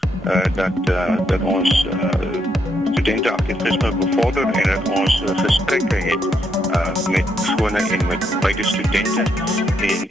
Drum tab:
HH |xxxxxxxxxx-xxxxx|xxxxxxxxxx-xxxxx|xxxxxxxxxx-xxxxx|xxxxxxxxxx-xxxxx|
BD |o---o---o---o---|o---o---o---o---|o---o---o---o---|o---o---o---o---|

HH |xxoxxxoxxxoxxxox|xxoxxxoxxxoxxxox|
BD |o---o---o---o---|o---o---o---o---|